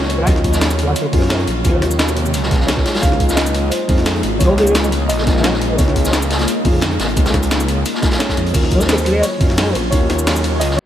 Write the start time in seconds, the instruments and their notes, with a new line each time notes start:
Already playing: detuned saw bass C#2, felt piano F#3 A#3 C#4 F4, ambient pad F#3 F4 C#5
0.01 snare
0.08 grand piano C#5, closed hi-hat
0.25 detuned saw bass D#2, felt piano F#3 A#3 C#4 F4, grand piano D#5, kick, closed hi-hat, cabasa
0.36 snare
0.44 kick, closed hi-hat
0.52 snare, cabasa
0.61 snare, closed hi-hat, cabasa
0.70 closed hi-hat, cabasa
0.79 closed hi-hat
0.96 closed hi-hat, cabasa
1.12 detuned saw bass F#2, felt piano F#3 A#3 C#4 F4, kick, closed hi-hat, open hi-hat
1.22 snare
1.29 snare, closed hi-hat, cabasa
1.39 closed hi-hat
1.47 detuned saw bass A#1, closed hi-hat
1.64 detuned saw bass D#2, felt piano F#3 A#3 C#4 F4, kick, closed hi-hat, cabasa
1.82 snare, closed hi-hat
1.91 cabasa
1.99 snare, closed hi-hat, cabasa
2.08 cabasa
2.16 closed hi-hat
2.26 cabasa
2.34 detuned saw bass C#2, closed hi-hat, cabasa
2.43 snare
2.51 kick, snare, closed hi-hat
2.60 snare
2.67 grand piano C#5, snare, closed hi-hat, cabasa
2.77 felt piano G#3 A#3 D#4 F4, kick, snare
2.86 ambient pad A#3 D#5, snare, closed hi-hat
2.94 snare, closed hi-hat
2.98 felt piano G#3, grand piano F5, snare, closed hi-hat
3.03 detuned saw bass C#2, felt piano A#3 D#4 F4, kick, closed hi-hat, cabasa
3.12 snare
3.20 kick, closed hi-hat
3.29 snare, cabasa
3.36 grand piano D#5, snare, closed hi-hat, cabasa
3.46 closed hi-hat, cabasa
3.54 closed hi-hat
3.70 grand piano C5, closed hi-hat, cabasa
3.88 detuned saw bass F2, felt piano G#3 A#3 D#4 F4, kick, closed hi-hat, open hi-hat
3.98 snare
4.06 snare, closed hi-hat, cabasa
4.16 closed hi-hat
4.23 detuned saw bass G#1, closed hi-hat
4.39 detuned saw bass C#2, felt piano G#3 A#3 D#4 F4, grand piano C#5, kick, closed hi-hat, cabasa
4.58 snare, closed hi-hat
4.67 cabasa
4.74 snare, closed hi-hat, cabasa
4.84 cabasa
4.92 closed hi-hat
5.08 detuned saw bass A#1, grand piano D#5, closed hi-hat, cabasa
5.18 snare
5.26 felt piano G#3 A#3 D#4 F4, kick, snare, closed hi-hat
5.36 snare
5.43 snare, closed hi-hat, cabasa
5.53 snare
5.62 closed hi-hat
5.77 detuned saw bass C#2, felt piano G#3 A#3 D#4 F4, grand piano C#5, kick, closed hi-hat, cabasa
5.88 snare
5.96 kick, closed hi-hat
6.05 snare, cabasa
6.13 snare, closed hi-hat, cabasa
6.22 closed hi-hat, cabasa
6.31 snare, closed hi-hat
6.39 snare, closed hi-hat
6.48 closed hi-hat, cabasa
6.64 detuned saw bass F2, felt piano G#3 A#3 D#4 F4, kick, closed hi-hat, open hi-hat
6.81 snare, closed hi-hat, cabasa
6.91 closed hi-hat
6.99 detuned saw bass G#1, snare, closed hi-hat
7.09 closed hi-hat
7.16 detuned saw bass C#2, felt piano G#3 A#3 D#4 F4, kick, closed hi-hat, cabasa
7.26 snare, closed hi-hat, cabasa
7.34 kick, snare, closed hi-hat
7.42 closed hi-hat, cabasa
7.51 snare, closed hi-hat, cabasa
7.60 closed hi-hat, cabasa
7.68 closed hi-hat
7.86 closed hi-hat, cabasa
7.94 snare
8.01 felt piano G#3 A#3 D#4 F4, kick, snare, closed hi-hat
8.11 snare, closed hi-hat
8.19 grand piano C#5, snare, closed hi-hat, cabasa
8.29 kick, snare, closed hi-hat
8.37 detuned saw bass F2, closed hi-hat
8.46 closed hi-hat
8.53 detuned saw bass D#2, felt piano F#3 A#3 C#4 F4, ambient pad F#3 F4 C#5, grand piano A#4, kick, closed hi-hat, crash, ride, cabasa
8.63 snare
8.70 kick, closed hi-hat
8.80 snare, cabasa
8.87 grand piano C5, snare, closed hi-hat, ride, cabasa
8.98 closed hi-hat, cabasa
9.05 grand piano C5, closed hi-hat
9.22 grand piano C#5, closed hi-hat, ride, cabasa
9.39 detuned saw bass F#2, felt piano F#3 A#3 C#4 F4, kick, closed hi-hat, open hi-hat
9.50 snare
9.58 snare, closed hi-hat, ride, cabasa
9.66 closed hi-hat
9.75 detuned saw bass A#1, closed hi-hat
9.90 detuned saw bass D#2, felt piano F#3 A#3 C#4 F4, grand piano C#5, kick, closed hi-hat, ride, cabasa
10.09 snare, closed hi-hat
10.19 cabasa
10.27 snare, closed hi-hat, ride, cabasa
10.36 cabasa
10.44 closed hi-hat
10.60 detuned saw bass C#2, grand piano D#5, closed hi-hat, ride, cabasa
10.70 snare